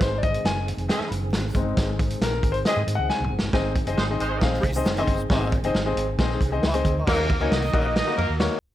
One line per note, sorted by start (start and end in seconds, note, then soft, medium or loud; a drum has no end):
0.00 0.37 G#1 loud
0.00 3.50 D#3 medium
0.00 0.41 G#3 medium
0.00 0.42 C4 soft
0.00 3.50 C4 medium
0.00 0.42 D#4 medium
0.00 3.50 G#4 medium
0.00 0.17 C5 medium
0.00 kick loud
0.00 snare loud
0.00 closed hi-hat loud
0.18 0.23 D5 medium
0.23 0.46 D#5 loud
0.23 kick loud
0.23 closed hi-hat medium
0.34 closed hi-hat medium
0.44 0.71 F#1 medium
0.44 0.66 G#5 medium
0.44 snare loud
0.44 closed hi-hat medium
0.68 closed hi-hat medium
0.77 0.87 F1 medium
0.77 closed hi-hat soft
0.89 1.08 C4 loud
0.89 1.08 G#4 loud
0.89 1.08 D#5 loud
0.89 snare loud
0.89 closed hi-hat medium
1.00 muted fingered electric bass stroke soft
1.00 snare soft
1.11 1.33 F#1 medium
1.11 closed hi-hat medium
1.33 1.51 G#1 medium
1.33 snare loud
1.33 closed hi-hat medium
1.55 1.73 G1 medium
1.55 2.18 G#3 medium
1.55 2.18 C4 medium
1.55 2.19 D#4 medium
1.55 kick medium
1.55 closed hi-hat medium
1.77 2.13 G#1 loud
1.77 kick loud
1.77 snare loud
1.77 closed hi-hat medium
1.99 kick loud
1.99 closed hi-hat medium
2.10 closed hi-hat medium
2.21 2.39 A#1 medium
2.21 2.53 A#4 medium
2.21 snare loud
2.21 closed hi-hat medium
2.43 2.61 G#1 medium
2.43 kick loud
2.43 closed hi-hat medium
2.52 2.57 C5 medium
2.52 closed hi-hat soft
2.65 2.80 C4 loud
2.65 2.80 G#4 loud
2.65 2.81 D#5 loud
2.65 2.97 D#5 loud
2.65 snare loud
2.65 closed hi-hat loud
2.77 2.86 G#2 loud
2.87 2.96 G#2 medium
2.87 closed hi-hat medium
2.95 3.08 C#2 medium
2.95 3.10 F#5 medium
3.09 3.30 G#5 medium
3.09 snare medium
3.20 3.29 C2 medium
3.24 mid tom medium
3.30 3.40 F#1 medium
3.39 3.51 G1 medium
3.39 snare loud
3.53 3.80 G#1 loud
3.53 7.03 D#3 medium
3.53 7.03 C4 medium
3.53 3.74 C4 medium
3.53 3.74 D#4 medium
3.53 7.03 G#4 medium
3.53 3.74 G#4 medium
3.53 3.74 C5 medium
3.53 3.74 D#5 loud
3.53 kick loud
3.53 snare loud
3.75 kick loud
3.75 closed hi-hat medium
3.86 3.95 F#1 medium
3.86 4.00 C4 medium
3.86 4.00 D#4 medium
3.86 4.00 G#4 medium
3.86 4.01 C5 medium
3.86 4.00 D#5 loud
3.86 closed hi-hat medium
3.98 4.16 G#1 loud
3.98 4.05 G#3 medium
3.98 4.06 D#4 medium
3.98 4.05 C5 loud
3.98 snare loud
4.10 4.29 C4 medium
4.10 4.29 D#4 medium
4.10 4.30 G#4 medium
4.10 4.30 C5 medium
4.10 4.30 D#5 medium
4.20 4.38 G#1 medium
4.20 4.39 G#3 loud
4.20 4.39 D#4 medium
4.20 4.39 C5 loud
4.20 closed hi-hat medium
4.41 4.60 A#1 medium
4.41 4.62 C4 medium
4.41 4.62 D#4 medium
4.41 4.62 G#4 medium
4.41 4.62 C5 medium
4.41 4.62 F5 loud
4.41 kick loud
4.41 snare loud
4.53 snare soft
4.63 4.81 C2 medium
4.63 kick loud
4.63 closed hi-hat medium
4.76 4.89 C4 medium
4.76 4.89 D#4 medium
4.76 4.89 G#4 medium
4.76 4.89 C5 medium
4.76 4.89 D#5 medium
4.86 5.04 F#1 medium
4.86 snare loud
4.97 5.17 C4 loud
4.97 5.18 D#4 medium
4.97 5.18 G#4 medium
4.97 5.18 C5 medium
4.97 5.18 D#5 loud
4.97 closed hi-hat soft
5.07 5.26 G1 medium
5.07 kick medium
5.07 closed hi-hat medium
5.30 5.57 G#1 loud
5.30 5.50 C4 medium
5.30 5.50 D#4 medium
5.30 5.51 G#4 medium
5.30 5.51 C5 medium
5.30 5.51 D#5 medium
5.30 kick loud
5.30 snare loud
5.52 kick loud
5.52 closed hi-hat medium
5.62 5.72 F#1 medium
5.62 5.77 C4 loud
5.62 5.77 D#4 medium
5.62 5.77 G#4 medium
5.62 5.77 C5 medium
5.62 5.77 D#5 loud
5.62 closed hi-hat medium
5.74 5.92 G#1 medium
5.74 snare loud
5.86 6.06 C4 medium
5.86 6.06 D#4 medium
5.86 6.06 G#4 medium
5.86 6.05 C5 medium
5.86 6.06 D#5 medium
5.96 6.14 G#1 medium
5.96 closed hi-hat medium
6.19 6.37 A#1 loud
6.19 6.38 C4 loud
6.19 6.39 D#4 medium
6.19 6.39 G#4 medium
6.19 6.39 C5 medium
6.19 6.39 D#5 loud
6.19 kick medium
6.19 snare loud
6.30 snare soft
6.41 6.59 C2 medium
6.41 kick loud
6.41 closed hi-hat medium
6.52 6.65 C4 medium
6.52 6.65 D#4 medium
6.52 6.65 G#4 medium
6.52 6.65 C5 medium
6.52 6.65 D#5 medium
6.63 6.81 C#2 medium
6.63 snare loud
6.74 6.93 C4 loud
6.74 6.94 D#4 medium
6.74 6.94 G#4 medium
6.74 6.94 C5 medium
6.74 6.94 D#5 loud
6.74 closed hi-hat medium
6.85 7.03 D2 medium
6.85 kick medium
6.85 closed hi-hat medium
7.07 7.34 D#2 loud
7.07 8.59 D#3 medium
7.07 7.27 A#3 medium
7.07 7.38 A#3 loud
7.07 8.59 A#3 medium
7.07 7.27 D#4 medium
7.07 7.27 F#4 medium
7.07 8.59 F#4 medium
7.07 7.27 A#4 medium
7.07 7.38 A#4 loud
7.07 7.27 D#5 medium
7.07 kick loud
7.07 snare loud
7.07 crash loud
7.30 kick loud
7.30 ride medium
7.40 7.49 C#2 loud
7.40 7.60 A#3 medium
7.40 7.49 C#4 medium
7.40 7.60 D#4 medium
7.40 7.60 F#4 medium
7.40 7.60 A#4 medium
7.40 7.49 C#5 medium
7.40 7.60 D#5 loud
7.51 7.69 C2 loud
7.51 7.93 D#4 medium
7.51 7.93 D#5 loud
7.51 snare loud
7.51 ride medium
7.62 ride soft
7.73 8.00 A#1 medium
7.73 7.93 A#3 loud
7.73 7.93 D#4 medium
7.73 7.93 F#4 medium
7.73 7.93 A#4 medium
7.73 7.93 D#5 loud
7.73 kick loud
7.73 ride medium
7.96 8.14 D#4 loud
7.96 8.14 D#5 loud
7.96 snare loud
7.96 ride medium
8.07 8.26 A#3 medium
8.07 8.26 D#4 medium
8.07 8.26 F#4 medium
8.07 8.26 A#4 medium
8.07 8.27 D#5 medium
8.07 snare soft
8.17 8.27 F2 loud
8.17 8.35 A#3 loud
8.17 8.35 A#4 loud
8.17 ride medium
8.29 8.47 D#2 medium
8.40 8.59 A#3 medium
8.40 8.59 D#4 medium
8.40 8.59 F#4 medium
8.40 8.59 A#4 medium
8.40 8.59 C#5 medium
8.40 snare loud
8.40 ride medium